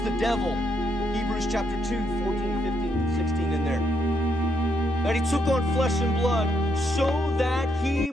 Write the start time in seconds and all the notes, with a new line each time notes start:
Already playing: F1 F2 A#3 C4 F4 G#4
0.13 F4
0.33 F2 G#3
0.56 C4
0.77 F4
1.00 G#4
1.21 C4
1.43 F4
1.63 G#3
1.86 C4
2.09 F4
2.31 G#4
2.53 C4
2.73 F4
2.94 D#2 A#3 G4
3.16 D#4
3.37 G4
3.60 A#4
3.80 D#4
4.00 G4
4.42 D#4
4.62 G4
4.82 A#4
5.04 D#4
5.26 G4
5.46 D#2 G3
5.67 D#4
5.89 G4
6.10 A#4
6.31 D#4
6.52 G4
6.72 D#3
6.95 D#4
7.14 G4
7.35 A#4
7.56 D#4
7.77 G4
7.98 G#1 G#2 G#3 C5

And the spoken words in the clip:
the devil. Hebrews chapter 2, 14, 15, 16 in there. That he took on flesh and blood so that he